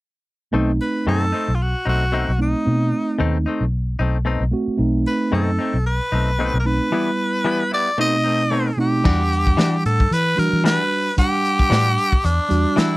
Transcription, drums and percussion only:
9.05 kick loud
9.05 crash medium
9.32 closed hi-hat medium
9.47 kick medium
9.58 snare medium
9.58 closed hi-hat medium
9.85 closed hi-hat medium
10.00 kick medium
10.12 closed hi-hat medium
10.39 closed hi-hat medium
10.65 snare medium
10.65 closed hi-hat medium
10.92 open hi-hat medium
11.18 kick medium
11.18 closed hi-hat medium
11.45 closed hi-hat medium
11.59 kick medium
11.72 snare loud
11.72 closed hi-hat medium
11.98 closed hi-hat medium
12.12 kick medium
12.24 closed hi-hat medium
12.51 closed hi-hat medium
12.77 snare medium
12.77 closed hi-hat medium

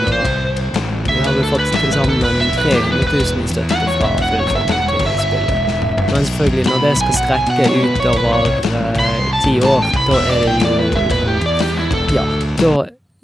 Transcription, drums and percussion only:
0.07 kick loud
0.07 ride medium
0.25 kick loud
0.25 ride medium
0.57 ride medium
0.74 snare loud
0.74 ride medium
1.05 kick loud
1.05 ride medium
1.24 ride loud
1.55 ride medium
1.72 snare loud
1.72 ride loud
2.04 kick loud
2.04 ride medium
2.21 kick loud
2.21 crash medium
2.53 ride medium
2.71 snare medium
2.71 ride loud
3.02 kick loud
3.02 ride medium
3.20 kick medium
3.20 ride loud
3.51 ride medium
3.69 snare loud
3.69 ride loud
4.01 kick loud
4.01 ride medium
4.18 kick loud
4.18 ride medium
4.50 kick medium
4.50 ride medium
4.68 snare loud
4.68 ride medium
4.99 kick loud
4.99 crash medium
5.48 kick loud
5.48 ride medium
5.67 snare medium
5.82 mid tom medium
5.98 mid tom loud
6.08 snare medium
6.15 kick loud
6.15 crash medium
6.15 ride loud
6.46 kick loud
6.46 ride medium
6.64 snare loud
6.64 ride loud
6.96 kick medium
6.96 ride medium
7.14 kick loud
7.14 ride loud
7.46 ride medium
7.64 snare loud
7.64 ride loud
7.96 kick loud
7.96 ride medium
8.13 kick loud
8.13 ride loud
8.45 kick loud
8.45 ride medium
8.63 snare loud
8.63 ride loud
8.95 kick medium
8.95 crash medium
9.44 kick loud
9.44 ride medium
9.61 snare loud
9.61 ride loud
9.94 kick loud
9.94 ride medium
10.11 kick loud
10.11 crash medium
10.43 ride medium
10.60 snare loud
10.60 ride medium
10.92 kick medium
10.92 ride medium
11.10 kick loud
11.10 ride loud
11.41 ride medium
11.59 snare loud
11.59 ride medium
11.91 kick loud
11.91 ride medium
12.08 kick loud
12.08 ride loud
12.41 ride medium
12.57 snare loud
12.57 ride medium

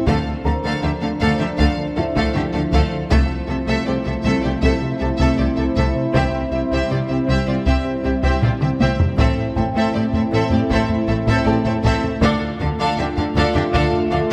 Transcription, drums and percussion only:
0.07 taiko medium
1.59 taiko medium
2.16 taiko medium
2.72 taiko medium
3.11 taiko loud
4.63 taiko medium
5.20 taiko medium
5.76 taiko medium
6.14 taiko loud
7.66 taiko medium
8.23 taiko medium
8.42 taiko low-mid medium
8.61 taiko mid medium
8.81 taiko high medium
9.00 taiko low medium
9.18 taiko medium
9.57 taiko low medium
10.13 taiko low soft
10.51 taiko low medium
10.70 taiko medium
10.89 taiko low soft
11.27 taiko medium
11.65 taiko low soft
11.84 taiko medium
12.03 taiko low soft
12.22 taiko loud
12.60 taiko low medium
13.17 taiko low soft
13.55 taiko low medium
13.74 taiko medium
13.93 taiko low soft

